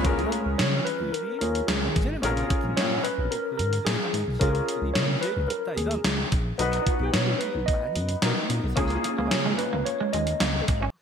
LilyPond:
<<
  \new Staff \with { instrumentName = "Tine electric piano" } { \time 4/4 \key des \mixolydian \tempo 4 = 110 r4 des''8 ces''8 bes'8 bes'8 aes'8. r16 | r4 des''8 ces''8 bes'8 bes'8 aes'8. r16 | bes'4 des''8 ces''8 bes'8 aes'4 r8 | r4 des''8 ces''8 ees''4 r4 |
r4 des''8 ces''8 des''8 ees''4 r8 | }
  \new Staff \with { instrumentName = "Grand piano" } { \time 4/4 \key des \mixolydian <des' f' aes' bes'>2~ <des' f' aes' bes'>8 <des' f' aes' bes'>4. | <des' f' aes' bes'>1 | <des' f' aes' bes'>1 | <ces' ees' ges' ces''>2. <ces' ees' ges' bes'>4 |
<bes des' f' aes'>1 | }
  \new Staff \with { instrumentName = "Clean electric guitar" } { \time 4/4 \key des \mixolydian r1 | r1 | r1 | r1 |
des'16 r8 bes16 r16 aes16 r16 bes16 r16 aes16 aes16 r16 bes16 r8 des'16 | }
  \new Staff \with { instrumentName = "Analog synth bass" } { \clef bass \time 4/4 \key des \mixolydian des,8 r16 des,16 des8 r16 des,16 r8 ees,8 des,8 aes,,8 | bes,,8 r16 bes,,16 bes,8 r16 bes,,16 r8 aes,8 bes,16 r16 aes,16 ces,16 | des,8 r16 des,16 des8 r16 des,16 r8 ees,8 des,8 bes,,8 | ces,8 r16 ces,16 ces8 r16 ces,16 r8 ges,8 ces16 r16 bes,16 ces,16 |
des,8 r16 des,16 des8 r16 des,16 r8 ees,8 des,8 aes,,8 | }
  \new DrumStaff \with { instrumentName = "Drums" } \drummode { \time 4/4 <hh bd>16 hh16 hh8 <hh sn>8 hh8 hh8 hh16 hh16 <hh sn>8 <hh bd>8 | hh16 hh16 <hh bd>8 <hh sn>8 hh8 hh8 hh16 hh16 <hh sn>8 hh8 | <hh bd>16 hh16 hh8 <hh sn>8 hh8 hh8 hh16 hh16 <hh sn>8 <hh bd>8 | hh16 hh16 <hh bd>8 <hh sn>8 hh8 <hh bd>8 hh16 hh16 <hh sn>8 hh8 |
<hh bd>16 hh16 hh8 <hh sn>8 hh8 hh8 hh16 hh16 <hh sn>8 <hh bd>8 | }
>>